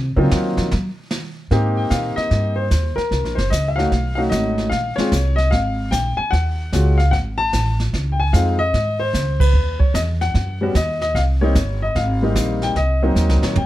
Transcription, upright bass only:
Already playing: C3
0.17 C#3
0.32 D#3
0.57 F3
0.72 F#3
1.51 G#2
1.91 A#2
2.17 muted upright bass stroke
2.31 G2
2.71 D#2
2.97 muted upright bass stroke
3.11 C2
3.24 A#1
3.38 F#1
3.52 C#2
3.92 B1
4.31 G#1
4.71 A#1
4.98 muted upright bass stroke
5.12 C2
5.52 G#1
5.92 A#1
6.19 muted upright bass stroke
6.32 D#2
6.73 C#2
7.12 G#1
7.53 A1
7.93 C#2
8.33 F2
8.73 G#2
9.14 C#2
9.53 D#2
9.94 E2
10.34 F#2
10.75 D#2
11.15 C2
11.55 G1
11.95 G#1
12.35 A#1
12.76 C2
13.15 D#2
13.29 C2
13.42 A#1
13.56 F2

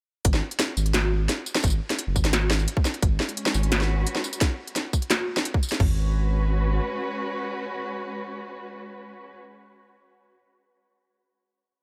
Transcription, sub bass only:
0.25 G#1
0.77 G#1
1.64 G#1
2.07 F#1
2.16 G#1
3.03 G#1
3.55 G#1
5.80 G#1

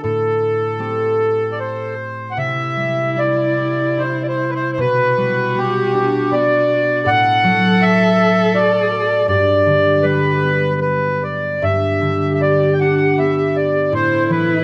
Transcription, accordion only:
0.03 A4
1.52 D5
1.60 C5
2.31 F#5
2.38 E5
3.19 D5
3.99 C5
4.23 D5
4.28 C5
4.50 B4
4.55 C5
4.72 C5
4.80 B4
5.58 G4
6.32 D5
7.08 F#5
7.82 E5
8.55 D5
9.28 D5
10.03 B4
10.81 B4
11.23 D5
11.63 E5
12.34 E5
12.41 D5
12.73 G5
12.80 F#5
13.19 E5
13.56 D5
13.94 C5
14.31 B4

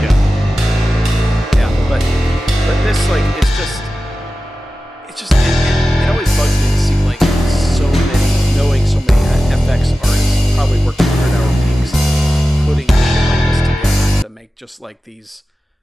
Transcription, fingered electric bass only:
0.10 G1
0.56 A1
1.53 E1
2.47 G1
5.31 E1
6.26 G1
7.21 E1
8.14 G1
9.09 E1
10.03 G1
10.99 B1
11.93 D2
12.89 E1
13.83 G1

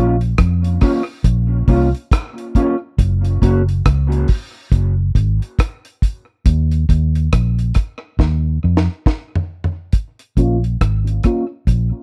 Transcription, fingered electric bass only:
Already playing: A#1
0.39 F2
1.25 A#1
1.68 C2
2.99 F#1
3.42 F#1
3.86 C#2
4.72 F#1
5.15 G#1
6.46 D#2
6.89 D#2
7.33 A#1
8.19 D#2
8.64 F2
10.37 A#1
10.81 G#1
11.67 A#1

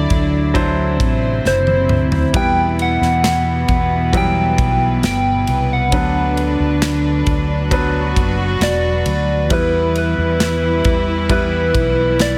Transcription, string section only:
Already playing: F#3 E4 D5
0.56 C5
2.34 E3 B4
5.92 F#3 D4
9.51 G3 E4

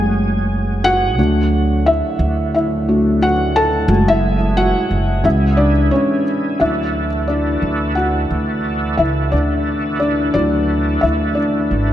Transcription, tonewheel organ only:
Already playing: F#3 G#4
1.19 D3
3.90 G#4
5.25 E3 E4
6.61 E3 D4 E4 F#4 A4

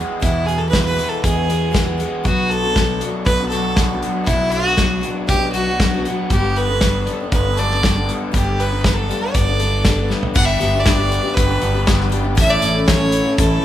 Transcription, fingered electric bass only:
0.23 E2
1.24 E2
2.25 B1
3.26 B1
4.27 B1
5.29 B1
6.30 G1
7.32 G1
8.34 G1
9.35 G1
10.36 G1
10.61 G1
11.37 G1
11.63 G1
12.38 A1
12.64 A1
13.39 A1

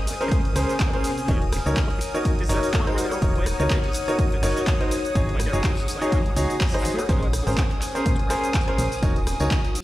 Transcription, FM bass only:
0.56 C#2
1.28 D#1
1.66 C#2
2.49 F#1
3.22 D#1
3.60 C#2
4.43 F#1
5.15 G#1
5.53 F#1
6.36 C#2
7.09 A#1
7.47 G#1
8.06 A#2
8.78 A#1
9.03 D#1
9.40 C#2

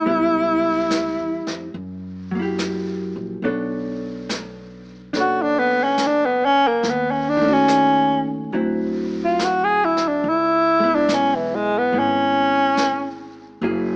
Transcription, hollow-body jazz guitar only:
0.06 G3 B3 E4
2.31 F#3 A#3
2.39 E4 G4
3.44 B3 D4 A4 C#5
5.13 D4 A4 C#5
7.37 D#3
7.41 A3 C#4
7.48 F#4
8.53 D3 F#3 C4 E4
10.80 G#3 B3
10.85 E4
11.93 G#3 B3 E4
13.63 F#3 A#3 E4 G#4

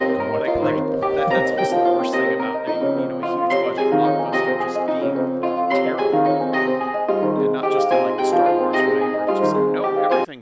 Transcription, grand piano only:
Already playing: C3
0.07 C4
0.62 D#3
0.76 C4
1.30 C3
1.58 C3
1.71 F3
1.99 C4
2.13 C3
2.26 C4
2.81 C#3
2.95 C4
3.50 C3
3.78 C3
3.92 D#3
4.19 C4
4.32 C3
4.46 C4
5.01 C#3
5.15 C4
5.70 C3
5.98 C3
6.12 D#3
6.40 C4
6.53 C3
6.67 C4
7.09 G3
7.22 D#3
7.36 C4
7.91 C3
8.18 C3
8.32 F3
8.60 C4
8.74 C3
8.88 C4
9.28 G3
9.42 D#3
9.56 C4
10.11 C3

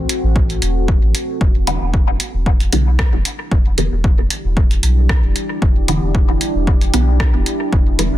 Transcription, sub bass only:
0.24 A1
0.62 E1
1.03 A1
1.41 E1
1.81 E1
2.34 E1
2.73 B1
3.13 E1
3.51 E1
3.92 E1
4.45 E1
4.83 B1
5.24 E1
5.62 E1
6.02 E1
6.55 E1
6.94 B1
7.34 E1
7.73 E1
8.13 E1

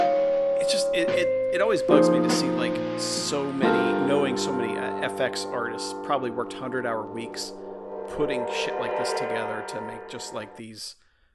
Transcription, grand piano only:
Already playing: G3 C#4 D#4 F4 A#4
1.88 F3 A#3 D#4 G#4
1.94 C5
3.62 G2 G3 F4 A4 A#4

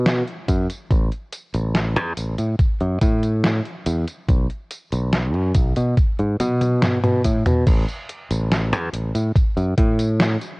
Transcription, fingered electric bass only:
Already playing: B2
0.48 F#2
0.90 A1
1.54 A1
1.96 E2
2.17 A1
2.39 A2
2.81 F#2
3.02 A2
3.86 E2
4.29 B1
4.93 B1
5.35 F#2
5.55 B1
5.77 B2
6.19 G#2
6.40 B2
7.03 B2
7.24 A2
7.46 B2
7.67 A1
8.30 A1
8.72 E2
8.93 A1
9.15 A2
9.57 F#2
9.78 A2

